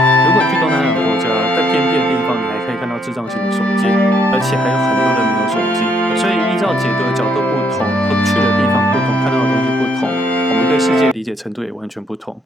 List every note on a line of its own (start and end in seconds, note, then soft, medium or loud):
0.00 0.37 C3 medium
0.00 0.41 C3 medium
0.00 0.39 C4 medium
0.00 0.93 C4 medium
0.00 0.39 E4 medium
0.00 0.93 E4 medium
0.00 0.94 G4 medium
0.00 0.42 A5 loud
0.39 0.97 E3 medium
0.39 0.94 E3 medium
0.39 0.97 C4 medium
0.39 0.77 E4 medium
0.39 0.54 G5 medium
0.54 0.60 A5 medium
0.69 0.82 G5 medium
0.83 0.96 E5 medium
0.95 3.03 F3 medium
0.95 3.04 F3 medium
0.95 3.22 C4 medium
0.95 3.04 C4 medium
0.95 3.23 F4 soft
0.95 3.23 A4 soft
0.95 2.95 A4 medium
0.95 2.66 F5 medium
3.26 4.41 G3 medium
3.26 4.37 G3 soft
3.26 4.36 A#3 medium
3.26 4.42 G4 medium
3.26 4.13 D5 medium
3.83 4.36 A#3 soft
3.83 4.37 D4 soft
3.83 4.37 G4 soft
4.11 4.42 A5 medium
4.40 5.53 C3 medium
4.40 5.50 C3 medium
4.40 4.99 C4 medium
4.40 5.55 E4 medium
4.40 5.51 G5 medium
4.97 5.55 A#3 medium
4.97 5.50 C4 soft
4.97 5.50 E4 soft
4.97 5.50 G4 soft
5.52 6.62 F3 soft
5.52 6.67 F3 medium
5.52 6.69 A3 medium
5.52 6.66 F4 medium
5.52 6.36 F5 medium
6.10 6.63 C4 soft
6.10 6.63 F4 soft
6.10 6.63 A4 soft
6.39 6.47 E5 medium
6.65 7.79 C3 medium
6.65 7.75 C3 medium
6.65 7.23 G3 medium
6.65 7.22 E4 medium
6.65 7.21 D5 medium
7.22 7.79 G3 medium
7.22 7.75 C4 soft
7.22 7.75 E4 soft
7.22 7.78 E4 medium
7.22 7.75 G4 soft
7.22 7.82 C5 medium
7.79 8.94 G2 medium
7.79 8.88 G2 medium
7.79 8.91 A#3 medium
7.79 8.94 D4 medium
7.79 8.64 D5 medium
8.36 8.88 A#3 soft
8.36 8.89 D4 soft
8.36 8.89 G4 soft
8.65 8.95 A5 medium
8.92 10.04 C3 medium
8.92 10.01 C3 soft
8.92 10.03 C4 medium
8.92 9.77 E4 medium
8.92 10.05 G5 medium
9.49 10.01 C4 soft
9.49 10.01 E4 soft
9.49 10.01 G4 soft
10.03 11.11 F3 medium
10.03 11.11 C4 medium
10.03 11.11 A4 medium
10.03 10.88 F5 medium
10.61 11.11 C4 soft
10.61 11.11 F4 soft
10.61 11.11 A4 medium
10.90 11.11 E5 medium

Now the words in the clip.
如果你去东南亚国家，在偏僻的地方，你还可以看到智障型的手机，而且还有很多人没有手机。所以依照解读的角度不同和去的地方不同，看到的东西不同，我们对世界理解程度也完全不同。